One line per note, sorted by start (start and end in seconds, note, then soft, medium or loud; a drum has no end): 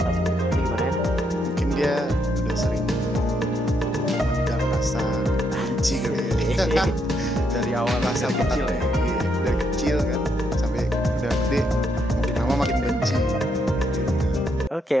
0.00 2.06 F2 medium
0.00 0.31 F3 medium
0.00 2.08 F3 medium
0.00 2.08 G#3 medium
0.00 0.31 D#4 medium
0.00 2.08 D#4 medium
0.00 0.12 F4 medium
0.00 0.31 G4 medium
0.00 0.32 G#4 medium
0.00 2.08 A#4 medium
0.00 0.32 A#4 medium
0.00 0.12 C#5 medium
0.00 0.40 D#5 loud
0.00 2.08 G5 medium
0.00 low conga medium
0.13 shaker soft
0.25 cross-stick medium
0.25 high conga medium
0.25 shaker medium
0.38 0.70 F3 medium
0.38 0.71 D#4 medium
0.38 0.71 G4 medium
0.38 0.71 G#4 medium
0.38 0.44 C5 medium
0.38 0.72 C5 medium
0.38 shaker soft
0.51 0.76 A#4 medium
0.51 kick loud
0.51 low conga medium
0.51 shaker medium
0.65 high conga medium
0.65 shaker soft
0.77 0.99 F3 medium
0.77 0.99 D#4 medium
0.77 1.00 G4 medium
0.77 1.00 G#4 medium
0.77 1.79 A#4 medium
0.77 1.01 C5 medium
0.77 cross-stick medium
0.77 low conga medium
0.77 shaker medium
0.92 high conga medium
0.92 shaker soft
1.04 1.57 F3 medium
1.04 1.57 D#4 medium
1.04 1.57 G4 medium
1.04 1.58 G#4 medium
1.04 1.58 A#4 medium
1.04 kick loud
1.04 shaker medium
1.18 cross-stick loud
1.18 shaker medium
1.31 high conga medium
1.31 shaker medium
1.45 shaker medium
1.57 kick medium
1.57 shaker medium
1.70 2.02 F3 medium
1.70 2.02 D#4 medium
1.70 2.03 G4 medium
1.70 2.03 G#4 medium
1.70 2.03 C5 loud
1.70 high conga medium
1.70 shaker medium
1.83 cross-stick medium
1.83 low conga medium
1.83 shaker medium
1.97 cross-stick medium
1.97 shaker soft
2.09 4.16 A#1 medium
2.09 2.41 A#2 medium
2.09 2.42 G#3 medium
2.09 4.18 G#3 medium
2.09 6.27 A#3 medium
2.09 4.18 D4 medium
2.09 2.42 D4 medium
2.09 2.43 C5 loud
2.09 kick loud
2.09 low conga medium
2.09 shaker medium
2.24 shaker soft
2.36 high conga medium
2.36 shaker medium
2.49 2.81 A#2 medium
2.49 2.81 G#3 medium
2.49 2.82 D4 medium
2.49 2.82 G#4 medium
2.49 cross-stick medium
2.49 shaker soft
2.62 kick medium
2.62 low conga medium
2.62 shaker medium
2.76 high conga medium
2.76 shaker medium
2.88 3.10 A#2 medium
2.88 3.10 G#3 medium
2.88 3.11 D4 medium
2.88 3.11 A#4 medium
2.88 cross-stick medium
2.88 snare medium
2.88 low conga medium
2.88 shaker loud
3.02 high conga medium
3.02 shaker soft
3.14 3.67 A#2 medium
3.14 3.68 G#3 medium
3.14 3.68 D4 medium
3.14 3.69 G#4 loud
3.14 kick loud
3.14 shaker medium
3.29 shaker medium
3.41 cross-stick loud
3.41 high conga medium
3.41 shaker medium
3.55 shaker medium
3.68 kick medium
3.68 shaker medium
3.80 4.12 A#2 medium
3.80 4.13 G#3 medium
3.80 4.13 D4 medium
3.80 4.14 G4 loud
3.80 cross-stick loud
3.80 high conga medium
3.80 shaker medium
3.94 cross-stick medium
3.94 low conga medium
3.94 shaker medium
4.08 snare medium
4.08 shaker soft
4.13 4.20 F5 medium
4.19 6.27 C2 medium
4.19 4.52 C3 medium
4.19 6.29 C3 medium
4.19 4.52 G3 medium
4.19 6.29 G3 medium
4.19 6.29 D#4 medium
4.19 4.53 D#4 medium
4.19 4.53 A#4 medium
4.19 4.61 D#5 loud
4.19 kick loud
4.19 low conga medium
4.19 shaker medium
4.34 shaker soft
4.47 cross-stick medium
4.47 high conga medium
4.47 shaker medium
4.59 4.91 C3 medium
4.59 4.92 G3 medium
4.59 4.92 D#4 medium
4.59 4.93 A#4 medium
4.59 4.97 C5 loud
4.59 shaker soft
4.73 kick medium
4.73 low conga medium
4.73 shaker medium
4.86 high conga medium
4.86 shaker medium
4.98 5.20 C3 medium
4.98 5.21 G3 medium
4.98 5.21 D#4 medium
4.98 5.22 A#4 medium
4.98 6.00 C5 medium
4.98 cross-stick medium
4.98 low conga medium
4.98 shaker loud
5.13 high conga medium
5.13 shaker soft
5.25 5.78 C3 medium
5.25 5.78 G3 medium
5.25 5.33 C#4 medium
5.25 5.79 A#4 medium
5.25 kick loud
5.25 shaker medium
5.33 5.82 D#4 medium
5.39 cross-stick loud
5.39 shaker medium
5.52 high conga medium
5.52 shaker medium
5.66 shaker medium
5.78 kick medium
5.78 shaker medium
5.91 6.23 C3 medium
5.91 6.23 G3 medium
5.91 6.24 D#4 medium
5.91 6.25 G4 medium
5.91 high conga medium
5.91 shaker soft
6.04 cross-stick medium
6.04 low conga medium
6.04 shaker medium
6.18 cross-stick medium
6.18 shaker soft
6.30 8.37 A#1 medium
6.30 6.62 A#2 medium
6.30 6.63 G#3 medium
6.30 8.39 G#3 medium
6.30 8.39 A#3 medium
6.30 8.39 C#4 medium
6.30 6.63 C#4 medium
6.30 6.64 A#4 loud
6.30 kick loud
6.30 low conga medium
6.30 shaker medium
6.45 shaker soft
6.57 high conga medium
6.57 shaker medium
6.70 7.02 A#2 medium
6.70 7.02 G#3 medium
6.70 7.03 C#4 medium
6.70 7.03 G#4 loud
6.70 cross-stick medium
6.70 shaker soft
6.83 kick medium
6.83 low conga medium
6.83 shaker medium
6.97 high conga medium
6.97 shaker medium
7.09 7.31 A#2 medium
7.09 7.31 G#3 medium
7.09 7.32 C#4 medium
7.09 7.32 A#4 medium
7.09 cross-stick medium
7.09 snare medium
7.09 low conga medium
7.09 shaker loud
7.23 high conga medium
7.23 shaker soft
7.35 7.88 A#2 medium
7.35 7.89 G#3 medium
7.35 7.89 C#4 medium
7.35 7.90 G4 loud
7.35 kick loud
7.35 shaker medium
7.50 shaker medium
7.62 cross-stick medium
7.62 high conga medium
7.62 shaker loud
7.76 shaker medium
7.89 kick loud
7.89 clap loud
7.89 shaker medium
8.02 8.33 A#2 medium
8.02 8.34 G#3 medium
8.02 8.34 C#4 medium
8.02 8.35 G#4 loud
8.02 cross-stick loud
8.02 snare medium
8.02 high conga medium
8.02 shaker soft
8.15 cross-stick medium
8.15 low conga medium
8.15 shaker medium
8.29 snare medium
8.29 shaker soft
8.34 8.41 F5 medium
8.40 8.77 F1 loud
8.40 8.73 F3 medium
8.40 10.50 F3 medium
8.40 10.50 G#3 medium
8.40 8.73 D#4 medium
8.40 10.50 D#4 medium
8.40 8.74 G4 medium
8.40 8.74 G#4 medium
8.40 10.50 A#4 medium
8.40 8.74 A#4 medium
8.40 8.82 D#5 loud
8.40 10.50 G5 medium
8.40 kick loud
8.40 low conga medium
8.40 shaker medium
8.55 shaker soft
8.68 cross-stick medium
8.68 high conga medium
8.68 shaker medium
8.80 9.16 C2 medium
8.80 9.12 F3 medium
8.80 9.13 D#4 medium
8.80 9.13 G4 medium
8.80 9.14 G#4 medium
8.80 8.93 C5 medium
8.80 9.14 C5 medium
8.80 shaker soft
8.93 9.18 A#4 medium
8.93 kick loud
8.93 low conga medium
8.93 shaker medium
9.07 high conga medium
9.07 shaker medium
9.20 9.44 F2 loud
9.20 9.41 F3 medium
9.20 9.42 D#4 medium
9.20 9.42 G4 medium
9.20 9.42 G#4 medium
9.20 10.21 A#4 medium
9.20 9.43 A#4 medium
9.20 cross-stick medium
9.20 low conga medium
9.20 shaker loud
9.34 high conga medium
9.34 shaker soft
9.46 9.82 F1 medium
9.46 9.99 F3 medium
9.46 9.99 D#4 medium
9.46 10.00 G4 medium
9.46 10.00 G#4 medium
9.46 10.00 C5 medium
9.46 kick loud
9.46 shaker medium
9.60 cross-stick loud
9.60 shaker medium
9.73 high conga medium
9.73 shaker loud
9.87 10.21 A#1 medium
9.87 shaker medium
9.99 kick medium
9.99 shaker medium
10.12 10.44 F3 medium
10.12 10.44 D#4 medium
10.12 10.45 G4 medium
10.12 10.45 G#4 medium
10.12 10.45 A#4 loud
10.12 high conga medium
10.12 shaker medium
10.25 10.49 G#1 medium
10.25 cross-stick medium
10.25 low conga medium
10.25 shaker medium
10.39 cross-stick medium
10.39 shaker soft
10.51 10.75 A#1 loud
10.51 10.83 A#2 medium
10.51 10.84 G#3 medium
10.51 12.60 G#3 medium
10.51 14.67 A#3 medium
10.51 12.60 D4 medium
10.51 10.84 D4 medium
10.51 10.85 C5 loud
10.51 kick loud
10.51 low conga medium
10.51 shaker medium
10.66 shaker soft
10.78 11.25 A#1 medium
10.78 high conga medium
10.78 shaker medium
10.91 11.23 A#2 medium
10.91 11.23 G#3 medium
10.91 11.24 D4 medium
10.91 11.24 C5 loud
10.91 cross-stick medium
10.91 shaker soft
11.04 kick loud
11.04 low conga medium
11.04 shaker medium
11.18 high conga medium
11.18 shaker medium
11.30 11.54 A#1 loud
11.30 11.52 A#2 medium
11.30 11.52 G#3 medium
11.30 11.53 D4 medium
11.30 11.53 C5 medium
11.30 cross-stick medium
11.30 snare medium
11.30 low conga medium
11.30 shaker medium
11.44 high conga medium
11.44 shaker soft
11.56 11.69 C2 medium
11.56 12.09 A#2 medium
11.56 12.10 G#3 medium
11.56 12.10 D4 medium
11.56 11.85 C5 loud
11.56 kick loud
11.56 shaker medium
11.71 11.94 A#1 loud
11.71 shaker medium
11.83 cross-stick loud
11.83 high conga medium
11.83 shaker loud
11.97 12.08 A#1 medium
11.97 shaker medium
12.10 12.33 G#1 medium
12.10 12.35 F4 medium
12.10 12.35 D5 medium
12.10 kick loud
12.10 shaker medium
12.23 cross-stick loud
12.23 high conga medium
12.23 shaker soft
12.36 12.48 C2 medium
12.36 12.50 G#4 medium
12.36 12.49 F5 medium
12.36 cross-stick medium
12.36 low conga medium
12.36 shaker medium
12.50 12.61 A#1 medium
12.50 12.75 C5 medium
12.50 snare medium
12.50 shaker soft
12.61 12.98 C2 loud
12.61 12.94 C3 medium
12.61 14.67 C3 medium
12.61 14.67 G3 medium
12.61 12.94 G3 medium
12.61 14.67 D#4 medium
12.61 12.95 D#4 medium
12.61 12.95 A#4 medium
12.61 13.03 F5 loud
12.61 kick loud
12.61 low conga medium
12.61 shaker medium
12.76 shaker soft
12.89 cross-stick medium
12.89 high conga medium
12.89 shaker medium
13.01 13.43 G2 medium
13.01 13.33 C3 medium
13.01 13.34 G3 medium
13.01 13.34 D#4 medium
13.01 13.35 C5 medium
13.01 13.15 D#5 medium
13.01 shaker soft
13.14 13.35 C5 loud
13.14 kick loud
13.14 low conga medium
13.14 shaker medium
13.28 high conga medium
13.28 shaker medium
13.34 13.41 D#5 medium
13.40 13.62 C3 medium
13.40 13.65 C3 loud
13.40 13.63 G3 medium
13.40 13.63 D#4 medium
13.40 13.64 A#4 medium
13.40 14.42 C5 medium
13.40 cross-stick medium
13.40 low conga medium
13.40 shaker medium
13.55 high conga medium
13.55 shaker soft
13.66 14.03 C2 medium
13.66 14.20 C3 medium
13.66 14.20 G3 medium
13.66 14.21 D#4 medium
13.66 14.21 A#4 medium
13.66 kick loud
13.66 shaker medium
13.81 cross-stick loud
13.81 shaker medium
13.94 high conga medium
13.94 shaker loud
14.08 14.42 D#2 medium
14.08 shaker medium
14.20 kick medium
14.20 shaker medium
14.33 14.65 C3 medium
14.33 14.65 G3 medium
14.33 14.66 D#4 medium
14.33 14.66 G4 loud
14.33 high conga medium
14.33 shaker soft
14.46 14.67 C2 loud
14.46 cross-stick medium
14.46 low conga medium
14.46 shaker medium
14.60 cross-stick medium
14.60 shaker soft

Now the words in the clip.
satunya lu gimana Hen? Mungkin dia udah sering men- memendam rasa benci kali ya. Dari awal rasa dari kecil ya. beratnya, Iya, dari kecil kan sampai udah gede makin Jadi lama makin ya. benci gitu. Oke